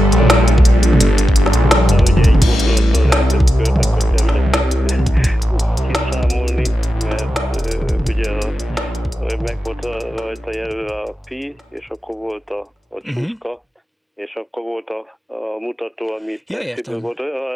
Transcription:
Already playing: G1 G3 D4 A4
0.12 A#1, closed hi-hat
0.23 mid tom
0.30 snare, closed hi-hat
0.48 closed hi-hat
0.58 kick
0.65 closed hi-hat
0.83 closed hi-hat
0.93 mid tom
1.00 G1, closed hi-hat
1.18 closed hi-hat
1.28 G1, kick
1.36 closed hi-hat
1.46 snare
1.53 A#1, closed hi-hat
1.64 mid tom
1.71 snare, closed hi-hat
1.89 F1, closed hi-hat
1.99 kick
2.07 closed hi-hat
2.17 mid tom
2.24 kick, closed hi-hat
2.35 mid tom
2.42 A1, kick, closed hi-hat, crash
2.59 closed hi-hat
2.77 closed hi-hat
2.95 C2, closed hi-hat
3.05 mid tom
3.12 snare, closed hi-hat
3.30 closed hi-hat
3.40 kick
3.48 closed hi-hat
3.65 closed hi-hat
3.76 mid tom
3.83 A1, closed hi-hat
4.01 closed hi-hat
4.11 A1
4.18 closed hi-hat
4.29 snare
4.36 C2
4.46 mid tom
4.54 snare, closed hi-hat
4.71 closed hi-hat
4.89 closed hi-hat
4.99 mid tom
5.06 kick, closed hi-hat
5.17 mid tom
5.24 A1, kick, closed hi-hat
5.42 closed hi-hat
5.52 A1
5.59 closed hi-hat
5.77 C2, closed hi-hat
5.88 mid tom
5.92 snare, closed hi-hat, mid tom
6.12 closed hi-hat
6.23 kick
6.30 closed hi-hat
6.48 closed hi-hat
6.58 mid tom
6.65 A1, closed hi-hat
6.83 closed hi-hat
6.94 A1
7.01 closed hi-hat
7.11 snare
7.19 C2, closed hi-hat
7.29 mid tom
7.36 snare, closed hi-hat
7.54 E1, closed hi-hat
7.59 closed hi-hat
7.64 closed hi-hat
7.68 closed hi-hat
7.71 closed hi-hat
7.82 mid tom
7.89 E1, kick, closed hi-hat
7.99 mid tom
8.06 G1, kick, closed hi-hat
8.24 closed hi-hat
8.42 closed hi-hat
8.59 A#1, closed hi-hat
8.70 mid tom
8.77 snare, closed hi-hat
8.95 closed hi-hat
9.05 kick
9.12 closed hi-hat
9.30 closed hi-hat
9.40 mid tom
9.47 G1, closed hi-hat
9.65 closed hi-hat
9.76 G1
9.83 closed hi-hat
9.93 snare
10.00 A#1, closed hi-hat
10.11 mid tom
10.18 snare, closed hi-hat
10.36 closed hi-hat
10.53 closed hi-hat
10.64 mid tom
10.71 kick, closed hi-hat
10.82 mid tom
10.89 G1, kick, closed hi-hat
11.07 closed hi-hat
11.17 G1
11.24 closed hi-hat
11.42 A#1, closed hi-hat
11.52 mid tom
11.59 snare, closed hi-hat
11.77 closed hi-hat
11.87 kick
11.95 closed hi-hat
12.12 closed hi-hat
12.23 mid tom
12.30 G1, closed hi-hat
12.48 closed hi-hat
12.58 G1, kick
12.65 closed hi-hat
12.76 snare
12.83 A#1, closed hi-hat
12.94 mid tom
13.01 snare, closed hi-hat
13.15 F1, closed hi-hat
13.29 kick
13.36 closed hi-hat
13.46 mid tom
13.54 kick, closed hi-hat
13.64 mid tom

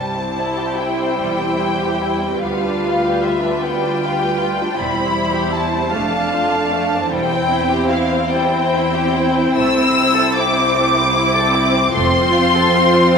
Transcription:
Already playing: C2 G3 E4 C5 A5
0.14 C4
0.37 E4
0.58 G4
0.77 E4 G5
0.99 C4
1.18 E1 E2 G3
1.38 C4
1.59 E4
1.80 G4
2.01 E4
2.23 C4
2.41 D2 B3 F4 B4 F5
2.64 D4
2.86 F4
3.05 G4
3.23 F4 E5
3.43 D4
3.62 B3 G5
3.82 D4
4.03 F4
4.20 G4
4.40 F4
4.60 D4
4.77 E1 E2 G3 E4 C5 B5
4.96 C4
5.14 E4
5.33 G4
5.52 E4 A5
5.72 C4
5.91 F1 F2 A3 D4 F5
6.12 D4
6.33 F4
6.53 D4
6.73 A3
6.92 D4
7.10 E1 E2 G3 C4 E4 C5 G5
7.31 C4
7.50 E4
7.69 G4
7.89 E4 F5
8.10 C4
8.30 G3 G5
8.50 C4
8.73 E4
8.94 G4
9.15 E4
9.36 C4
9.56 C2 A3 E6
9.78 C4
9.97 E4
10.16 A4
10.37 E4 D6
10.56 C4
10.75 A3
10.96 C4
11.15 E4
11.35 A4
11.54 E4
11.73 C4
11.94 F1 F2 A3 C4 F4 C5 C6
12.13 C4
12.33 F4
12.54 A4
12.74 F4
12.94 C4
13.14 A3

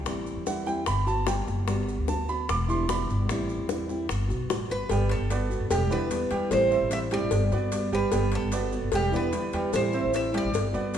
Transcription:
0.05 A1 E3 G3 C4 E4, high bongo, maracas
0.27 maracas
0.36 E2
0.46 E3 G3 C4 E4 F#5, high bongo, maracas
0.66 G3 C4 E4 G5, high bongo, maracas
0.86 G1 B5, muted steel-string acoustic guitar stroke, high bongo, maracas
1.07 B3 F#4 A5, high bongo, maracas
1.26 G3 B3 G5, high bongo, low bongo, maracas
1.47 F#1, high bongo, maracas
1.67 G1 G3 B3 F#4, high bongo, maracas
1.89 maracas
1.98 D2
2.08 G3 B3 F#4 A5, high bongo, maracas
2.29 B3 F#4 B5, maracas
2.49 E1 D6, muted steel-string acoustic guitar stroke, high bongo, maracas
2.68 D3 G3 B3 E4 C6, maracas
2.89 D3 G3 B3 E4 B5, high bongo, low bongo, maracas
3.09 G1, maracas
3.29 A1 E3 G3 C4 E4, high bongo, maracas
3.49 maracas
3.59 E2
3.68 E3 G3 C4 E4, high bongo, maracas
3.88 G3 C4 E4, high bongo, maracas
4.09 G1, muted steel-string acoustic guitar stroke, high bongo, maracas
4.28 B1 B3 F#4, high bongo, maracas
4.49 A1 G3 B3 F#4, high bongo, low bongo, maracas
4.70 G1 B4, high bongo, maracas
4.89 G1 G3 B3 G5, cowbell, maracas
5.09 A4, cowbell, maracas
5.19 G1
5.29 G3 B3 F#4 B4 D5, cowbell, maracas
5.50 B3 F#4, maracas
5.60 F#1
5.70 E1 G3 G4 G5, muted steel-string acoustic guitar stroke, cowbell, maracas
5.90 E2 D3 G3 B3 E4 B4 D5, maracas
6.10 D3 G3 B3 E4, cowbell, maracas
6.31 E2 G3 G4 G5, cowbell, maracas
6.50 A1 E3 G3 C4 E4 C5, cowbell, maracas
6.71 C4 C5 E5, maracas
6.81 A1
6.91 E3 G3 C4 E4 E5, cowbell, maracas
7.11 G3 C4 E4 G4 D5 G5, cowbell, maracas
7.21 A1
7.31 G1, muted steel-string acoustic guitar stroke, cowbell, maracas
7.52 G2 B3 F#4 B4 D5, maracas
7.72 G3 B3 F#4, cowbell, maracas
7.92 G1 G3 G4 B4 G5, maracas
8.11 G1 G3 B3 G5, cowbell, maracas
8.32 A4, cowbell, maracas
8.42 G1
8.52 G3 B3 F#4 B4 D5, cowbell, maracas
8.72 B3 F#4, maracas
8.82 G1
8.92 E1 G3 G4 G5, muted steel-string acoustic guitar stroke, cowbell, maracas
9.12 E2 D3 G3 B3 E4 B4 D5, maracas
9.16 B4
9.33 D3 G3 B3 E4, cowbell, maracas
9.53 E2 G3 G4 G5, cowbell, maracas
9.72 A1 E3 G3 C4 E4 C5, cowbell, maracas
9.93 C4 C5 E5, maracas
10.04 A1
10.12 E3 G3 C4 E4 E5, cowbell, maracas
10.32 G3 C4 E4 G4 G5, cowbell, maracas
10.38 D5
10.44 A1
10.52 G1, muted steel-string acoustic guitar stroke, cowbell, maracas
10.73 G2 B3 F#4 B4 D5, maracas
10.93 G3 B3 F#4, maracas

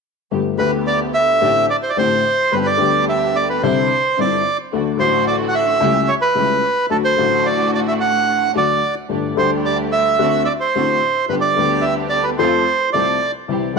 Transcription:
0.31 G1 G2 D3 A3 B3 G4
0.58 D2 D3 A3 B3 G4 B4
0.87 D5
1.14 E5
1.41 A1 A2 D3 A3 C4 D4 G4
1.70 D5
1.83 C5
1.90 D5
1.97 A1 A2 D3 A3 C4 D4 G4 C5
2.52 G1 G2 D3 G3 B3 D4 G4 B4
2.66 D5
2.77 D2 D3 G3 B3 D4 G4
2.81 G4
3.09 E5
3.36 D5
3.50 B4
3.63 C2 C3 D3 G3 C4 D4 E4 C5
4.17 G1 G2 D3 G3 C4 D4 E4 D5
4.73 D2 D3 F#3 A3 D4 F#4
4.97 A1 A2 D3 F#3 A3 D4 F#4 C5
5.27 D5
5.48 F#5
5.55 E5
5.80 C#2 C#3 G3 A3 C#4 E4 G4
6.08 C#5
6.21 B4
6.35 C#2 C#3 G3 A3 C#4 E4 G4
6.90 D2 D3 F#3 A3 D4 F#4 A4
7.04 C5
7.16 A1 A2 D3 F#3 A3 D4 F#4
7.20 F#4
7.46 D5
7.75 D5
7.88 E5
8.01 F#5
8.54 D2 D3 F#3 A3 D4 F#4 D5
9.09 G1 G2 D3 G3 A3 D4 G4
9.35 D2 D3 G3 A3 D4 G4 C5
9.65 D5
9.92 E5
10.19 D2 D3 A3 C4 D4 F#4
10.45 D5 E5
10.60 C5
10.75 A1 A2 D3 A3 C4 D4 F#4
11.29 G1 G2 D3 G3 B3 D4 G4 B4
11.41 D5
11.56 D2 D3 G3 B3 D4 G4
11.81 E5
12.09 D5
12.24 B4
12.39 F2 F3 A3 C4 F4 A4 C5
12.93 C2 C3 F3 A3 C4 F4 A4 D5
13.48 C2 C3 E3 G3 C4 E4 G4
13.74 E3

